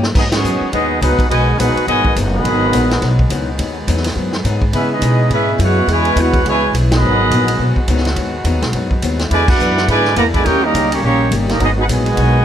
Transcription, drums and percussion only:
0.03 snare
0.15 kick, crash
0.32 snare, ride
0.44 hi-hat pedal
0.73 kick, ride
1.01 kick, hi-hat pedal, ride
1.19 kick, ride
1.31 ride
1.59 kick, hi-hat pedal, ride
1.77 ride
1.87 kick, ride
2.05 kick
2.16 kick, hi-hat pedal, ride
2.45 kick, ride
2.73 kick, hi-hat pedal, ride
2.91 snare, ride
3.02 kick, snare, ride
3.19 kick
3.30 kick, hi-hat pedal, ride
3.59 kick, ride
3.88 kick, hi-hat pedal, ride
3.97 snare
4.04 snare, ride
4.16 kick
4.33 snare
4.44 kick, hi-hat pedal, ride
4.62 kick
4.73 kick, ride
5.02 kick, hi-hat pedal, ride
5.30 kick, ride
5.59 kick, hi-hat pedal, ride
5.88 kick, ride
6.05 ride
6.16 kick, hi-hat pedal, ride
6.34 kick, ride
6.45 kick, ride
6.74 kick, hi-hat pedal, ride
6.92 snare, ride
7.31 kick, hi-hat pedal, ride
7.48 ride
7.59 kick
7.76 kick
7.88 kick, hi-hat pedal, ride
7.98 snare
8.05 snare, ride
8.16 kick, ride
8.45 kick, hi-hat pedal, ride
8.62 snare, ride
8.73 kick, ride
8.91 kick
9.02 kick, hi-hat pedal, ride
9.19 snare, ride
9.31 kick, ride
9.48 kick, crash
9.59 hi-hat pedal
9.77 snare
9.88 kick, ride
10.05 snare
10.16 kick, hi-hat pedal, ride
10.34 kick, ride
10.46 kick, ride
10.74 kick, hi-hat pedal, ride
10.92 ride
11.03 kick
11.32 kick, hi-hat pedal, ride
11.49 snare, ride
11.60 kick, ride
11.89 kick, hi-hat pedal, ride
12.06 ride
12.17 kick, ride

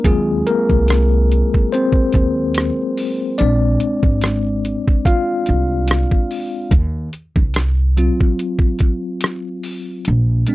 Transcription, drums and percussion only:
0.04 kick, closed hi-hat
0.47 closed hi-hat
0.69 kick
0.88 cross-stick, closed hi-hat
1.32 closed hi-hat
1.54 kick
1.74 closed hi-hat
1.92 kick
2.12 kick, closed hi-hat
2.54 cross-stick, closed hi-hat
2.97 open hi-hat
3.39 closed hi-hat
3.80 closed hi-hat
4.03 kick
4.21 cross-stick, closed hi-hat
4.65 closed hi-hat
4.88 kick
5.05 kick, closed hi-hat
5.46 closed hi-hat
5.88 cross-stick, closed hi-hat
6.11 kick
6.31 open hi-hat
6.71 kick, closed hi-hat
7.13 closed hi-hat
7.36 kick
7.54 cross-stick, closed hi-hat
7.97 closed hi-hat
8.20 kick
8.39 closed hi-hat
8.59 kick
8.79 kick, closed hi-hat
9.21 cross-stick, closed hi-hat
9.63 open hi-hat
10.05 closed hi-hat
10.47 closed hi-hat

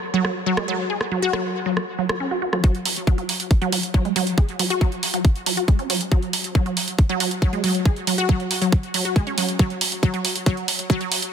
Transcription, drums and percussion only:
0.25 cross-stick
0.57 cross-stick
1.01 cross-stick
1.33 cross-stick
1.77 cross-stick
2.09 cross-stick
2.53 cross-stick
2.64 kick, closed hi-hat
2.75 closed hi-hat
2.85 open hi-hat
2.96 closed hi-hat
3.07 kick, closed hi-hat
3.18 closed hi-hat
3.29 open hi-hat
3.40 closed hi-hat
3.51 kick, closed hi-hat
3.62 closed hi-hat
3.72 open hi-hat
3.83 closed hi-hat
3.94 kick, closed hi-hat
4.05 closed hi-hat
4.16 open hi-hat
4.27 closed hi-hat
4.38 kick, closed hi-hat
4.49 closed hi-hat
4.59 open hi-hat
4.70 closed hi-hat
4.81 kick, closed hi-hat
4.92 closed hi-hat
5.03 open hi-hat
5.14 closed hi-hat
5.25 kick, closed hi-hat
5.36 closed hi-hat
5.46 open hi-hat
5.57 closed hi-hat
5.68 kick, closed hi-hat
5.79 closed hi-hat
5.90 open hi-hat
6.01 closed hi-hat
6.12 kick, closed hi-hat
6.22 closed hi-hat
6.33 open hi-hat
6.44 closed hi-hat
6.55 kick, closed hi-hat
6.66 closed hi-hat
6.77 open hi-hat
6.88 closed hi-hat
6.99 kick, closed hi-hat
7.09 closed hi-hat
7.20 open hi-hat
7.31 closed hi-hat
7.42 kick, closed hi-hat
7.53 closed hi-hat
7.64 open hi-hat
7.75 closed hi-hat
7.85 kick, closed hi-hat
7.96 closed hi-hat
8.07 open hi-hat
8.18 closed hi-hat
8.29 kick, closed hi-hat
8.40 closed hi-hat
8.51 open hi-hat
8.62 closed hi-hat
8.72 kick, closed hi-hat
8.83 closed hi-hat
8.94 open hi-hat
9.05 closed hi-hat
9.16 kick, closed hi-hat
9.27 closed hi-hat
9.38 open hi-hat
9.49 closed hi-hat
9.59 kick, closed hi-hat
9.70 closed hi-hat
9.81 open hi-hat
9.92 closed hi-hat
10.03 kick, closed hi-hat
10.14 closed hi-hat
10.25 open hi-hat
10.36 closed hi-hat
10.46 kick, closed hi-hat
10.57 closed hi-hat
10.68 open hi-hat
10.79 closed hi-hat
10.90 kick, closed hi-hat
11.01 closed hi-hat
11.12 open hi-hat
11.22 closed hi-hat

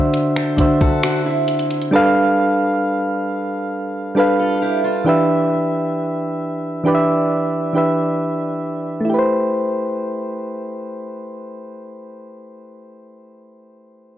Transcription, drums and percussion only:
0.14 closed hi-hat
0.36 finger snap
0.58 kick, closed hi-hat
0.81 kick
1.03 finger snap, closed hi-hat
1.48 closed hi-hat
1.59 closed hi-hat
1.71 closed hi-hat
1.82 closed hi-hat

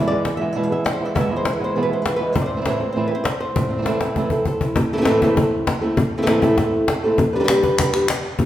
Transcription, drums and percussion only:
0.25 cajon slap
0.72 cajon slap
0.86 cajon slap
1.16 cajon bass
1.45 cajon slap
1.76 cajon slap
2.06 cajon slap
2.36 cajon bass
2.66 cajon slap
3.25 cajon slap
3.56 cajon bass
3.86 cajon slap
4.01 cajon slap
4.16 cajon bass
4.30 cajon bass
4.45 cajon bass
4.61 cajon bass
4.76 cajon bass
5.05 cajon slap
5.22 cajon bass
5.37 cajon bass
5.67 cajon bass, cajon slap
5.83 cajon slap
5.97 cajon bass
6.27 cajon slap
6.42 cajon bass
6.58 cajon bass, cajon slap
6.88 cajon slap
7.03 cajon slap
7.18 cajon bass
7.48 cajon slap, clap
7.64 cajon bass
7.79 cajon bass, clap
7.94 clap
8.08 cajon slap, clap
8.39 cajon bass

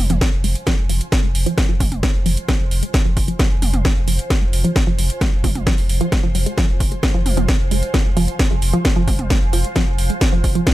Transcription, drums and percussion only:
0.10 closed hi-hat, mid tom
0.21 kick, snare, closed hi-hat
0.44 open hi-hat
0.55 closed hi-hat
0.67 kick, snare, closed hi-hat
0.89 open hi-hat
1.01 closed hi-hat
1.12 kick, snare, closed hi-hat
1.35 open hi-hat
1.46 closed hi-hat
1.58 kick, snare, closed hi-hat, mid tom
1.80 kick, mid tom, open hi-hat
1.92 closed hi-hat, mid tom
2.03 kick, snare, closed hi-hat
2.26 open hi-hat
2.37 closed hi-hat
2.49 kick, snare, closed hi-hat
2.71 open hi-hat
2.83 closed hi-hat
2.94 kick, snare, closed hi-hat
3.17 kick, open hi-hat
3.28 closed hi-hat
3.39 kick, snare, closed hi-hat, mid tom
3.62 mid tom, open hi-hat
3.74 closed hi-hat, mid tom
3.85 kick, snare, closed hi-hat
4.08 open hi-hat
4.19 closed hi-hat
4.30 kick, snare, closed hi-hat
4.53 open hi-hat
4.65 closed hi-hat
4.76 kick, snare, closed hi-hat
4.99 open hi-hat
5.10 closed hi-hat
5.21 kick, snare, closed hi-hat, mid tom
5.44 kick, mid tom, open hi-hat
5.55 closed hi-hat, mid tom
5.67 kick, snare, closed hi-hat
5.78 open hi-hat
5.89 open hi-hat
6.01 closed hi-hat
6.12 kick, snare, closed hi-hat
6.35 open hi-hat
6.46 closed hi-hat
6.58 kick, snare, closed hi-hat
6.80 kick, open hi-hat
6.92 closed hi-hat
7.03 kick, snare, closed hi-hat, mid tom
7.26 mid tom, open hi-hat
7.37 closed hi-hat, mid tom
7.49 kick, snare, closed hi-hat
7.71 open hi-hat
7.83 closed hi-hat
7.94 kick, snare, closed hi-hat
8.17 open hi-hat
8.28 closed hi-hat
8.39 kick, snare, closed hi-hat
8.62 open hi-hat
8.74 closed hi-hat
8.85 kick, snare, closed hi-hat, mid tom
9.08 kick, mid tom, open hi-hat
9.19 closed hi-hat, mid tom
9.30 kick, snare, closed hi-hat
9.53 open hi-hat
9.64 closed hi-hat
9.76 kick, snare, closed hi-hat
9.98 open hi-hat
10.10 closed hi-hat
10.21 kick, snare, closed hi-hat
10.44 kick, open hi-hat
10.55 closed hi-hat
10.67 kick, snare, closed hi-hat, mid tom

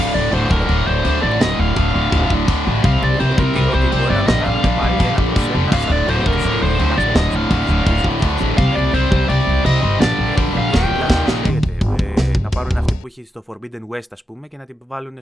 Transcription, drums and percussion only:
0.32 china
0.51 kick
0.69 china
1.05 china
1.41 snare, china
1.76 kick, china
2.12 kick, china
2.30 kick
2.48 kick, china
2.84 kick, china
3.20 china
3.38 kick
3.56 china
3.92 china
4.28 snare, china
4.64 kick, china
5.00 kick, china
5.18 kick
5.36 kick, china
5.72 kick, china, crash
6.08 china
6.26 kick
6.44 china
6.79 china
7.15 snare, china
7.50 kick, china
7.87 kick, china
8.04 kick
8.22 kick, china
8.58 kick, china
8.94 china
9.12 kick
9.30 china
9.66 china
10.01 snare, china
10.37 kick, china
10.74 kick, snare
11.10 kick, snare
11.28 snare
11.45 kick, china
11.63 kick
11.81 kick, china
11.99 kick
12.17 snare, china
12.35 kick
12.52 kick, china
12.71 kick
12.88 kick, china

